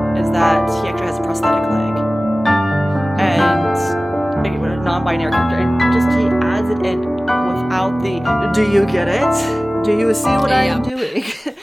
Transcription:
0.00 2.41 D2 soft
0.00 1.69 A2 soft
0.00 0.33 D4 soft
0.00 0.38 C5 medium
0.00 0.38 F5 medium
0.00 0.38 A5 medium
0.00 0.41 C6 medium
0.19 0.58 E4 soft
0.40 0.82 F4 soft
0.40 1.37 D5 medium
0.40 1.36 G5 medium
0.40 1.37 B5 medium
0.40 1.40 D6 medium
0.67 1.06 A4 soft
0.93 1.32 F4 soft
1.19 1.57 E4 soft
1.43 1.84 D4 soft
1.43 2.43 E5 medium
1.43 2.43 A5 medium
1.43 2.43 C6 medium
1.43 2.46 E6 medium
1.69 2.11 A2 soft
1.95 2.36 D4 soft
2.23 2.47 A2 soft
2.45 4.32 G2 medium
2.45 3.37 A5 medium
2.45 3.37 D6 medium
2.45 3.37 F6 medium
2.45 3.40 A6 medium
2.71 3.08 D3 soft
2.95 3.32 C4 soft
3.19 3.56 D4 soft
3.39 3.78 F4 soft
3.39 5.30 G5 medium
3.39 5.29 C6 medium
3.39 5.30 E6 medium
3.39 5.33 G6 medium
3.64 4.02 A4 soft
3.89 4.27 F4 soft
4.13 4.36 D4 soft
4.36 5.31 D2 medium
4.61 5.00 A2 soft
4.86 5.24 C4 soft
5.10 5.34 E4 soft
5.32 8.22 E2 medium
5.32 5.79 G#5 medium
5.32 5.79 C6 medium
5.32 5.79 E6 medium
5.32 5.80 G#6 medium
5.59 5.98 B2 soft
5.80 6.22 B3 soft
5.80 7.25 B5 medium
5.80 7.25 E6 medium
5.80 7.25 G#6 medium
5.80 7.29 B6 medium
6.08 6.47 D4 soft
6.31 6.71 F#4 soft
6.57 6.97 G#4 soft
6.81 7.20 F#4 soft
7.06 7.45 D4 soft
7.28 7.68 B3 soft
7.28 8.21 F#5 medium
7.28 8.21 B5 medium
7.28 8.21 D6 medium
7.28 8.25 F#6 medium
7.53 7.92 B2 soft
7.78 8.16 B3 soft
8.02 8.26 B2 soft
8.26 10.24 D2 soft
8.26 9.21 F5 medium
8.26 9.21 B5 medium
8.26 9.21 D6 medium
8.26 9.24 F6 medium
8.51 8.90 A2 soft
8.76 9.15 C4 soft
8.99 9.40 D4 soft
9.22 9.64 E4 soft
9.22 10.22 E5 soft
9.22 10.22 A5 soft
9.22 10.22 C6 soft
9.22 10.26 E6 medium
9.48 9.90 A4 soft
9.74 10.16 E4 soft
10.00 10.27 D4 soft
10.24 10.90 D2 soft
10.24 10.90 D5 soft
10.24 10.90 G5 soft
10.24 10.90 B5 soft
10.24 10.90 D6 medium
10.53 10.90 A2 soft
10.81 10.90 C4 soft

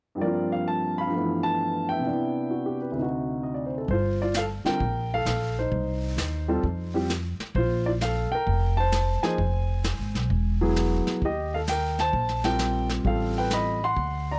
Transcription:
0.15 1.05 G2 soft
0.15 1.11 G3 soft
0.20 1.08 F3 soft
0.20 1.13 A#3 soft
0.20 0.53 D5 medium
0.24 1.14 C4 soft
0.24 1.15 F4 medium
0.24 1.10 A#4 medium
0.52 0.67 F5 medium
0.68 0.99 A5 medium
0.98 1.87 F5 medium
0.98 1.45 B5 medium
1.07 2.02 G2 soft
1.07 2.03 F3 soft
1.12 2.04 A3 soft
1.12 2.01 B3 soft
1.18 2.07 E3 soft
1.43 1.86 A5 medium
1.89 2.79 E5 soft
1.89 2.77 G5 medium
1.99 2.94 C3 soft
1.99 2.95 B3 soft
2.06 2.97 D4 soft
2.06 2.99 E4 soft
2.51 2.79 F#4 soft
2.66 2.90 G4 soft
2.81 3.05 B4 soft
2.92 3.86 D2 soft
2.92 3.88 C3 soft
2.99 3.89 D#4 soft
2.99 3.91 F#4 soft
3.43 3.64 D#5 soft
3.54 3.74 D5 soft
3.66 3.80 C5 soft
3.78 3.93 A4 soft
3.88 4.61 G1 medium
3.88 4.21 C5 medium
3.88 brush sweep soft
3.88 kick soft
3.93 4.19 F4 medium
4.22 4.35 F4 medium
4.22 4.35 D5 medium
4.34 4.43 F5 medium
4.34 snare medium
4.34 hi-hat pedal medium
4.39 4.45 A4 medium
4.64 4.78 D3 medium
4.64 4.79 G3 soft
4.64 4.79 C4 soft
4.64 4.79 F4 medium
4.64 5.09 A#4 medium
4.64 5.13 G5 loud
4.64 muted upright bass stroke soft
4.64 snare soft
4.80 5.23 A#1 medium
4.80 brush sweep soft
4.80 kick soft
5.14 5.56 A4 medium
5.14 5.55 F5 loud
5.25 5.68 A#1 medium
5.25 snare medium
5.25 hi-hat pedal soft
5.59 6.92 D#4 medium
5.59 6.91 C5 medium
5.71 6.14 C2 medium
5.71 brush sweep soft
5.71 kick soft
6.16 6.60 D#2 medium
6.16 snare medium
6.16 hi-hat pedal medium
6.48 6.62 G3 medium
6.48 6.62 C4 medium
6.48 6.62 F4 medium
6.48 6.63 A4 medium
6.63 7.36 F2 medium
6.63 brush sweep soft
6.63 kick soft
6.94 7.08 G3 medium
6.94 7.08 C4 medium
6.94 7.08 F4 medium
6.94 7.09 G4 medium
7.09 snare medium
7.09 hi-hat pedal medium
7.39 muted upright bass stroke soft
7.39 snare soft
7.55 8.27 A#1 medium
7.55 7.85 F4 medium
7.55 7.87 C5 medium
7.55 brush sweep soft
7.55 kick soft
7.86 7.93 F4 medium
7.86 7.91 D5 medium
8.01 8.30 F5 medium
8.01 snare soft
8.01 hi-hat pedal soft
8.05 8.32 A4 medium
8.31 8.76 A#4 medium
8.31 8.79 G5 medium
8.31 muted upright bass stroke soft
8.46 9.19 F1 medium
8.46 brush sweep soft
8.46 kick soft
8.77 9.22 C5 medium
8.77 9.20 A5 medium
8.92 snare medium
8.92 hi-hat pedal soft
9.23 9.37 F3 medium
9.23 9.37 A#3 medium
9.23 9.37 D#4 medium
9.23 9.37 G#4 medium
9.23 10.28 C5 medium
9.23 10.56 G#5 medium
9.23 snare soft
9.38 9.95 F1 medium
9.38 brush sweep soft
9.38 kick soft
9.84 snare medium
9.84 hi-hat pedal medium
9.99 10.13 G#1 soft
10.14 10.29 B1 medium
10.14 snare soft
10.30 11.03 E1 medium
10.30 brush sweep soft
10.30 kick soft
10.61 11.19 F#3 medium
10.61 11.19 B3 medium
10.61 11.19 E4 medium
10.61 11.19 G#4 medium
10.76 snare medium
10.76 hi-hat pedal soft
11.06 muted upright bass stroke soft
11.06 snare soft
11.21 12.09 D#2 medium
11.21 11.52 G4 medium
11.21 11.55 D#5 medium
11.21 brush sweep soft
11.21 kick soft
11.54 11.61 A4 medium
11.54 11.59 F5 medium
11.67 12.00 G5 medium
11.67 snare medium
11.67 hi-hat pedal medium
11.71 11.98 A#4 medium
11.99 12.43 C5 medium
11.99 12.42 A5 loud
11.99 snare soft
12.13 13.01 A#1 medium
12.13 brush sweep soft
12.13 kick soft
12.29 snare soft
12.44 13.02 G3 soft
12.44 13.02 C4 soft
12.44 13.03 F4 soft
12.44 13.03 A#4 medium
12.44 12.87 G5 medium
12.44 snare soft
12.59 snare medium
12.59 hi-hat pedal soft
12.89 snare soft
13.04 13.92 A1 medium
13.04 13.75 G3 soft
13.04 13.76 C4 soft
13.04 13.76 F4 soft
13.04 13.76 A4 medium
13.04 13.38 F5 medium
13.04 brush sweep soft
13.04 kick soft
13.38 13.51 B4 medium
13.38 13.52 G5 medium
13.50 13.81 D#5 medium
13.50 13.84 B5 medium
13.50 snare medium
13.50 hi-hat pedal soft
13.84 14.26 F#5 medium
13.84 14.30 C6 loud
13.96 14.39 D2 medium
13.96 brush sweep soft
13.96 kick soft
14.31 14.39 D5 medium
14.31 14.39 A#5 medium

